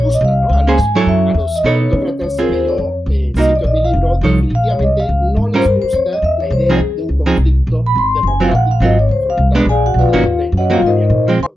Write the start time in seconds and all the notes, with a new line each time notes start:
Already playing: A#1 C#5
0.14 D#5
0.21 C2 F5
0.49 C#2 F5
0.67 A#3 C#4 G#4 C5 G#5
0.78 G#2
0.95 F#3 E4 A4 C#5
1.06 F#2 E5
1.34 E2
1.56 D#5
1.63 B2 B3 D#4 A4 C#5
1.67 C#5
1.93 C#3
2.21 C#2 C#5
2.39 C4 F4 G#4 A#4
2.49 D#2
2.53 C5
2.69 C#5
2.78 F2
3.06 C#2
3.34 C2 A#3 D#4
3.38 F#4 D#5
3.55 D5
3.64 A#1 D#5
3.85 F5
3.93 F1
4.21 C2 F3 D#4 A4 C#5
4.50 A#1
4.55 F5
4.70 C#5
4.79 C2 D#5
5.00 F5
5.09 C#2
5.36 G#2
5.54 G3 C#4 F4 A#4 C5
5.65 G2 A#4
5.82 C5, muted upright bass stroke
5.93 F2 C#5
6.13 D#5
6.22 E2 E5
6.40 C#5
6.50 C2 C5
6.69 F3 C4 D#4 G#4
6.80 F2
7.09 C#2
7.26 F3 C4 D#4 G#4
7.38 C2
7.67 A#1
7.86 B5
7.95 G#1 C6
8.23 F#1
8.27 G#5
8.40 F#3 C4 F4 F5
8.51 A#1 F#5
8.71 F5
8.80 G#1 F#3 C4 F4 D#5
8.99 C#5
9.09 C#2 C5
9.30 F5
9.37 C2
9.55 G#3 B3 D4
9.65 A#1 G#5
9.70 G#4 D5 F5
9.86 F#4 F#5
9.94 B1
9.98 F4 B4 D5 F5
10.05 A#1
10.13 G#1 D#3 A#3 C#4 F#4
10.23 D#2
10.52 F#2
10.57 F#4 C#5 D#5 F#5
10.70 F#3 A#3 C4 F5
10.75 F4
10.82 G#2
10.86 D#4 A#4 C5 D#5
11.10 A#2
11.28 F3 G#3 C4
11.39 C#2 C5 F5 G#5 C6